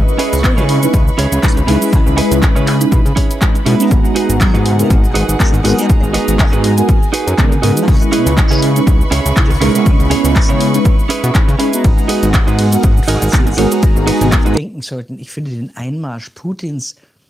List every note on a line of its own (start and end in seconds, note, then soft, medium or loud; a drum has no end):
0.00 0.79 G#3 medium
0.00 0.79 C#4 medium
0.00 0.80 E4 medium
0.00 0.80 B4 loud
0.00 3.87 B4 medium
0.00 0.79 D#5 medium
0.00 3.87 B5 medium
0.00 1.91 C#6 medium
0.08 shaker soft
0.18 0.38 C#4 loud
0.18 0.38 E4 loud
0.18 0.39 G#4 loud
0.18 0.39 B4 loud
0.18 open hi-hat loud
0.33 0.48 C#2 loud
0.33 closed hi-hat medium
0.33 shaker medium
0.44 kick loud
0.44 clap loud
0.44 closed hi-hat medium
0.44 shaker medium
0.57 0.87 C#3 medium
0.57 0.75 C#4 medium
0.57 0.76 E4 medium
0.57 0.76 G#4 medium
0.57 0.76 B4 loud
0.57 closed hi-hat soft
0.57 shaker soft
0.69 open hi-hat loud
0.82 1.03 G#3 medium
0.82 1.03 C#4 medium
0.82 1.03 D#4 medium
0.82 1.03 E4 medium
0.82 1.03 B4 loud
0.82 closed hi-hat medium
0.82 shaker medium
0.93 1.10 C#2 medium
0.93 muted clean electric guitar stroke soft
0.93 kick loud
0.93 closed hi-hat medium
0.93 shaker medium
1.08 shaker soft
1.18 1.27 C#2 medium
1.18 1.43 C#4 loud
1.18 1.43 E4 loud
1.18 1.43 G#4 loud
1.18 1.44 C#5 loud
1.18 open hi-hat loud
1.32 1.39 C#2 medium
1.32 closed hi-hat medium
1.32 shaker medium
1.43 1.57 G#3 loud
1.43 1.58 C#4 medium
1.43 1.58 D#4 medium
1.43 1.58 E4 medium
1.43 1.58 B4 loud
1.43 kick loud
1.43 clap loud
1.43 closed hi-hat medium
1.43 shaker medium
1.57 1.64 C#2 loud
1.57 closed hi-hat soft
1.57 shaker soft
1.67 1.77 C#2 loud
1.67 1.78 G#3 medium
1.67 1.92 C#4 medium
1.67 1.78 C#4 medium
1.67 1.78 D#4 medium
1.67 1.93 E4 medium
1.67 1.79 E4 medium
1.67 1.93 G#4 medium
1.67 1.79 B4 loud
1.67 1.93 B4 loud
1.67 open hi-hat loud
1.81 2.77 G#3 medium
1.81 2.77 C#4 medium
1.81 2.78 E4 medium
1.81 2.78 B4 loud
1.81 2.78 D#5 medium
1.81 closed hi-hat medium
1.81 shaker medium
1.93 2.04 C#2 soft
1.93 kick loud
1.93 closed hi-hat medium
1.93 shaker medium
2.06 2.21 C#2 medium
2.06 shaker soft
2.17 2.36 C#4 loud
2.17 2.37 E4 loud
2.17 2.37 G#4 loud
2.17 2.37 B4 loud
2.17 open hi-hat loud
2.31 2.46 C#2 loud
2.31 closed hi-hat medium
2.31 shaker medium
2.42 kick loud
2.42 clap loud
2.42 closed hi-hat medium
2.42 shaker medium
2.55 2.85 C#3 medium
2.55 2.74 C#4 medium
2.55 2.74 E4 medium
2.55 2.74 G#4 medium
2.55 2.74 B4 loud
2.55 closed hi-hat soft
2.55 shaker soft
2.67 clap medium
2.67 open hi-hat loud
2.80 3.01 G#3 medium
2.80 3.01 C#4 medium
2.80 3.02 D#4 medium
2.80 3.02 E4 medium
2.80 3.02 B4 loud
2.80 closed hi-hat medium
2.80 shaker medium
2.91 3.01 B2 medium
2.91 muted clean electric guitar stroke soft
2.91 kick loud
2.91 closed hi-hat medium
2.91 shaker medium
3.06 3.13 C#3 loud
3.06 closed hi-hat soft
3.06 shaker soft
3.16 3.41 C#4 loud
3.16 3.41 E4 loud
3.16 3.42 G#4 loud
3.16 3.42 C#5 loud
3.16 kick medium
3.16 open hi-hat loud
3.31 closed hi-hat medium
3.31 shaker medium
3.41 3.56 G#3 loud
3.41 3.56 C#4 medium
3.41 3.56 D#4 medium
3.41 3.56 E4 medium
3.41 3.56 B4 loud
3.41 kick loud
3.41 clap loud
3.41 closed hi-hat medium
3.41 shaker medium
3.55 closed hi-hat soft
3.55 shaker soft
3.66 3.75 B2 medium
3.66 3.77 G#3 loud
3.66 3.91 C#4 medium
3.66 3.77 C#4 medium
3.66 3.77 D#4 medium
3.66 3.91 E4 medium
3.66 3.77 E4 medium
3.66 3.91 G#4 medium
3.66 3.77 B4 loud
3.66 3.92 B4 loud
3.66 open hi-hat loud
3.79 4.76 G#3 medium
3.79 4.76 B3 medium
3.79 4.76 D#4 medium
3.79 4.76 F#4 medium
3.79 4.76 A#5 loud
3.79 closed hi-hat medium
3.79 shaker medium
3.91 4.00 G#1 loud
3.91 7.84 G#4 medium
3.91 5.88 F#5 medium
3.91 kick loud
3.91 closed hi-hat medium
3.91 shaker medium
4.05 shaker soft
4.15 4.35 D#4 loud
4.15 4.35 F#4 loud
4.15 4.35 G#4 loud
4.15 4.36 B4 loud
4.15 open hi-hat loud
4.29 4.44 G#1 loud
4.29 closed hi-hat medium
4.29 shaker medium
4.41 kick loud
4.41 clap loud
4.41 closed hi-hat medium
4.41 shaker medium
4.54 4.84 G#2 medium
4.54 4.72 D#4 medium
4.54 4.72 F#4 medium
4.54 4.73 G#4 medium
4.54 4.73 B4 loud
4.54 closed hi-hat soft
4.54 shaker soft
4.66 open hi-hat loud
4.79 5.00 G#3 medium
4.79 5.00 B3 medium
4.79 5.00 D#4 medium
4.79 5.00 F#4 medium
4.79 5.00 A#4 loud
4.79 closed hi-hat medium
4.79 shaker medium
4.90 5.07 G#1 medium
4.90 muted clean electric guitar stroke soft
4.90 kick loud
4.90 closed hi-hat medium
4.90 shaker medium
5.04 shaker soft
5.14 5.24 G#1 medium
5.14 5.40 D#4 loud
5.14 5.40 F#4 loud
5.14 5.40 G#4 loud
5.14 5.40 B4 loud
5.14 open hi-hat loud
5.29 5.36 G#1 medium
5.29 closed hi-hat medium
5.29 shaker medium
5.40 5.54 G#3 medium
5.40 5.54 B3 medium
5.40 5.54 D#4 medium
5.40 5.54 F#4 medium
5.40 5.55 A#4 loud
5.40 kick loud
5.40 clap loud
5.40 closed hi-hat medium
5.40 shaker medium
5.54 5.61 G#1 loud
5.54 closed hi-hat soft
5.54 shaker soft
5.64 5.73 G#1 loud
5.64 5.75 G#3 loud
5.64 5.75 B3 medium
5.64 5.89 D#4 medium
5.64 5.75 D#4 medium
5.64 5.89 F#4 medium
5.64 5.75 F#4 medium
5.64 5.90 G#4 medium
5.64 5.75 A#4 loud
5.64 5.90 B4 loud
5.64 open hi-hat loud
5.78 6.74 G#3 medium
5.78 6.74 B3 medium
5.78 6.74 D#4 medium
5.78 6.74 F#4 medium
5.78 6.75 A#5 loud
5.78 closed hi-hat medium
5.78 shaker medium
5.89 6.01 G#1 soft
5.89 7.86 G#5 medium
5.89 kick loud
5.89 closed hi-hat medium
5.89 shaker medium
6.03 6.18 G#1 medium
6.03 shaker soft
6.14 6.33 D#4 loud
6.14 6.33 F#4 loud
6.14 6.34 G#4 loud
6.14 6.34 B4 loud
6.14 open hi-hat loud
6.28 6.43 G#1 loud
6.28 closed hi-hat medium
6.28 shaker medium
6.39 kick loud
6.39 clap loud
6.39 closed hi-hat medium
6.39 shaker medium
6.52 6.82 G#2 medium
6.52 6.70 D#4 medium
6.52 6.71 F#4 medium
6.52 6.71 G#4 medium
6.52 6.71 B4 loud
6.52 closed hi-hat soft
6.52 shaker soft
6.64 open hi-hat loud
6.77 6.98 G#3 medium
6.77 6.98 B3 medium
6.77 6.98 D#4 medium
6.77 6.98 F#4 medium
6.77 6.98 A#4 loud
6.77 closed hi-hat medium
6.77 shaker medium
6.88 muted clean electric guitar stroke soft
6.88 kick loud
6.88 closed hi-hat medium
6.88 shaker medium
7.03 shaker soft
7.13 7.38 D#4 loud
7.13 7.38 F#4 loud
7.13 7.38 G#4 loud
7.13 7.39 B4 loud
7.13 open hi-hat loud
7.27 7.34 F#2 medium
7.27 closed hi-hat medium
7.27 shaker medium
7.38 7.52 G#3 medium
7.38 7.53 B3 medium
7.38 7.53 D#4 medium
7.38 7.53 F#4 medium
7.38 7.53 A#4 loud
7.38 kick loud
7.38 clap loud
7.38 closed hi-hat medium
7.38 shaker medium
7.52 closed hi-hat soft
7.52 shaker soft
7.62 7.72 G#2 medium
7.62 7.73 G#3 medium
7.62 7.73 B3 medium
7.62 7.87 D#4 medium
7.62 7.74 D#4 medium
7.62 7.88 F#4 medium
7.62 7.74 F#4 medium
7.62 7.88 G#4 medium
7.62 7.74 A#4 loud
7.62 7.88 B4 loud
7.62 open hi-hat loud
7.76 8.72 G#3 medium
7.76 8.73 C#4 medium
7.76 8.73 E4 medium
7.76 8.73 B4 loud
7.76 8.73 D#5 medium
7.76 closed hi-hat medium
7.76 shaker medium
7.88 7.97 C#2 loud
7.88 11.81 B4 medium
7.88 11.81 B5 medium
7.88 11.81 C#6 loud
7.88 kick loud
7.88 closed hi-hat medium
7.88 shaker medium
8.02 shaker soft
8.12 8.31 C#4 loud
8.12 8.32 E4 loud
8.12 8.32 G#4 loud
8.12 8.32 B4 loud
8.12 open hi-hat loud
8.26 8.41 C#2 loud
8.26 closed hi-hat medium
8.26 shaker medium
8.38 kick loud
8.38 clap loud
8.38 closed hi-hat medium
8.38 shaker medium
8.50 8.80 C#3 medium
8.50 8.69 C#4 medium
8.50 8.69 E4 medium
8.50 8.69 G#4 medium
8.50 8.70 B4 loud
8.50 closed hi-hat soft
8.50 shaker soft
8.62 open hi-hat loud
8.76 8.96 G#3 medium
8.76 8.97 C#4 medium
8.76 8.97 D#4 medium
8.76 8.97 E4 medium
8.76 8.97 B4 loud
8.76 closed hi-hat medium
8.76 shaker medium
8.86 9.04 C#2 medium
8.86 muted clean electric guitar stroke soft
8.86 kick loud
8.86 closed hi-hat medium
8.86 shaker medium
9.01 shaker soft
9.11 9.20 C#2 medium
9.11 9.36 C#4 loud
9.11 9.36 E4 loud
9.11 9.37 G#4 loud
9.11 9.37 C#5 loud
9.11 open hi-hat loud
9.25 9.33 C#2 medium
9.25 closed hi-hat medium
9.25 shaker medium
9.36 9.51 G#3 loud
9.36 9.51 C#4 medium
9.36 9.51 D#4 medium
9.36 9.51 E4 medium
9.36 9.51 B4 loud
9.36 kick loud
9.36 clap loud
9.36 closed hi-hat medium
9.36 shaker medium
9.50 9.57 C#2 loud
9.50 closed hi-hat soft
9.50 shaker soft
9.61 9.70 C#2 loud
9.61 9.72 G#3 medium
9.61 9.86 C#4 medium
9.61 9.72 C#4 medium
9.61 9.72 D#4 medium
9.61 9.86 E4 medium
9.61 9.72 E4 medium
9.61 9.86 G#4 medium
9.61 9.87 A#4 loud
9.61 9.72 B4 loud
9.61 open hi-hat loud
9.75 10.71 G#3 medium
9.75 10.72 B3 loud
9.75 10.71 C#4 medium
9.75 10.71 E4 medium
9.75 10.71 D#5 medium
9.75 closed hi-hat medium
9.75 shaker medium
9.86 9.97 C#2 soft
9.86 kick loud
9.86 closed hi-hat medium
9.86 shaker medium
10.00 10.15 C#2 medium
10.00 closed hi-hat soft
10.00 shaker soft
10.10 10.30 C#4 loud
10.10 10.30 E4 loud
10.10 10.30 G#4 loud
10.10 10.31 C#5 loud
10.10 open hi-hat loud
10.24 10.39 C#2 loud
10.24 closed hi-hat medium
10.24 shaker medium
10.36 kick loud
10.36 clap loud
10.36 closed hi-hat medium
10.36 shaker medium
10.49 10.79 C#3 medium
10.49 10.67 C#4 medium
10.49 10.67 E4 medium
10.49 10.68 G#4 medium
10.49 10.68 C#5 loud
10.49 closed hi-hat soft
10.49 shaker soft
10.61 open hi-hat loud
10.74 10.95 G#3 medium
10.74 10.95 C#4 medium
10.74 10.95 D#4 medium
10.74 10.95 E4 medium
10.74 10.95 B4 loud
10.74 closed hi-hat medium
10.74 shaker medium
10.84 muted clean electric guitar stroke soft
10.84 kick loud
10.84 closed hi-hat medium
10.84 shaker medium
10.99 shaker soft
11.09 11.34 C#4 loud
11.09 11.35 E4 loud
11.09 11.35 G#4 loud
11.09 11.35 B4 loud
11.09 open hi-hat loud
11.24 11.31 B2 medium
11.24 closed hi-hat medium
11.24 shaker medium
11.34 11.49 G#3 loud
11.34 11.49 C#4 medium
11.34 11.49 D#4 medium
11.34 11.49 E4 medium
11.34 11.49 B4 loud
11.34 kick loud
11.34 clap loud
11.34 closed hi-hat medium
11.34 shaker medium
11.48 11.56 C#3 loud
11.48 closed hi-hat soft
11.48 shaker soft
11.59 11.70 G#3 loud
11.59 11.84 C#4 medium
11.59 11.70 C#4 medium
11.59 11.70 D#4 medium
11.59 11.84 E4 medium
11.59 11.70 E4 medium
11.59 11.85 G#4 medium
11.59 11.70 B4 loud
11.59 11.85 B4 medium
11.59 open hi-hat loud
11.73 12.69 G#3 medium
11.73 12.69 B3 medium
11.73 12.69 D#4 medium
11.73 12.70 F#4 medium
11.73 12.70 A#5 loud
11.73 closed hi-hat soft
11.73 shaker medium
11.84 11.93 G#1 loud
11.84 14.57 G#4 medium
11.84 13.81 F#5 medium
11.84 kick loud
11.84 closed hi-hat medium
11.84 ride medium
11.84 shaker medium
11.98 shaker soft
12.08 12.28 D#4 loud
12.08 12.28 F#4 loud
12.08 12.29 G#4 loud
12.08 12.29 B4 loud
12.08 open hi-hat loud
12.08 ride medium
12.23 12.38 G#1 loud
12.23 closed hi-hat medium
12.23 shaker medium
12.34 kick loud
12.34 clap loud
12.34 closed hi-hat medium
12.34 ride medium
12.34 shaker medium
12.47 12.77 G#2 medium
12.47 12.65 D#4 medium
12.47 12.66 F#4 medium
12.47 12.66 G#4 medium
12.47 12.66 B4 loud
12.47 closed hi-hat soft
12.47 shaker soft
12.59 open hi-hat loud
12.59 ride medium
12.72 12.93 G#3 medium
12.72 12.93 B3 medium
12.72 12.93 D#4 medium
12.72 12.93 F#4 medium
12.72 12.93 A#4 loud
12.72 closed hi-hat medium
12.72 shaker medium
12.83 13.00 G#1 medium
12.83 muted clean electric guitar stroke soft
12.83 kick loud
12.83 closed hi-hat medium
12.83 ride medium
12.83 shaker medium
12.97 shaker soft
13.08 13.17 G#1 medium
13.08 13.33 D#4 loud
13.08 13.33 F#4 loud
13.08 13.33 G#4 loud
13.08 13.34 A#4 loud
13.08 open hi-hat loud
13.08 ride medium
13.22 13.29 G#1 medium
13.22 closed hi-hat medium
13.22 shaker medium
13.33 13.47 G#3 loud
13.33 13.48 B3 medium
13.33 13.48 D#4 medium
13.33 13.48 F#4 medium
13.33 13.48 A#4 loud
13.33 kick loud
13.33 clap loud
13.33 closed hi-hat medium
13.33 ride medium
13.33 shaker medium
13.47 13.54 G#1 loud
13.47 closed hi-hat soft
13.47 shaker soft
13.57 13.67 G#1 loud
13.57 13.68 G#3 loud
13.57 13.68 B3 medium
13.57 13.82 D#4 medium
13.57 13.68 D#4 medium
13.57 13.83 F#4 medium
13.57 13.69 F#4 medium
13.57 13.83 G#4 medium
13.57 13.69 A#4 loud
13.57 13.83 C#5 loud
13.57 open hi-hat loud
13.57 ride medium
13.71 14.57 G#3 medium
13.71 14.57 B3 medium
13.71 14.57 D#4 medium
13.71 14.57 F#4 medium
13.71 14.57 A#5 loud
13.71 closed hi-hat medium
13.71 shaker medium
13.83 13.94 G#1 soft
13.83 14.57 G#5 medium
13.83 kick loud
13.83 closed hi-hat medium
13.83 ride medium
13.83 shaker medium
13.96 14.11 G#1 medium
13.96 shaker soft
14.07 14.26 D#4 loud
14.07 14.27 F#4 loud
14.07 14.27 G#4 loud
14.07 14.27 B4 loud
14.07 open hi-hat loud
14.07 ride medium
14.21 14.36 G#1 loud
14.21 closed hi-hat medium
14.21 shaker medium
14.32 kick loud
14.32 clap loud
14.32 closed hi-hat medium
14.32 ride medium
14.32 shaker medium
14.45 14.57 G#2 medium
14.45 14.57 D#4 medium
14.45 14.57 F#4 medium
14.45 14.57 G#4 medium
14.45 14.57 B4 loud
14.45 closed hi-hat soft
14.45 shaker soft